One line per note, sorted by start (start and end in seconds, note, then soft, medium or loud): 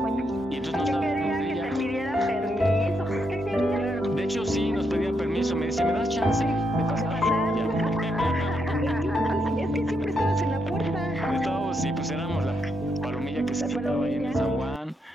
0.00 0.73 C2 soft
0.00 0.29 G3 soft
0.00 0.58 C4 soft
0.00 2.60 E5 soft
0.00 0.75 A5 medium
0.29 1.05 G3 soft
0.74 1.52 G2 soft
0.74 2.15 G5 soft
1.24 1.98 G3 soft
1.70 2.44 C4 soft
2.14 2.62 G3 soft
2.14 2.61 F5 medium
2.60 4.40 G1 soft
2.60 3.53 E5 medium
3.09 3.82 G3 soft
3.53 4.28 B3 soft
3.53 5.34 D5 medium
4.01 4.73 G3 soft
4.47 5.18 D2 soft
4.91 5.61 G3 soft
5.36 6.06 B3 soft
5.78 6.24 G3 soft
5.78 6.23 F5 medium
6.22 8.17 A1 medium
6.22 7.23 G5 medium
6.73 7.53 E3 soft
7.22 8.02 A3 soft
7.22 8.19 C6 medium
7.73 8.20 E3 soft
8.18 10.15 F1 soft
8.18 9.16 B5 medium
8.70 9.47 D3 soft
9.15 9.97 A3 soft
9.15 10.15 A5 medium
9.67 10.18 D3 soft
10.16 12.26 G1 soft
10.16 11.24 A5 medium
10.72 11.57 E3 soft
11.23 12.09 C4 soft
11.23 13.34 G5 soft
11.78 12.29 E3 soft
12.29 14.35 G1 soft
12.81 13.67 D3 soft
13.36 14.19 B3 soft
13.85 14.39 D3 soft
13.85 14.38 D5 soft
14.35 14.76 C2 soft
14.35 14.76 E5 medium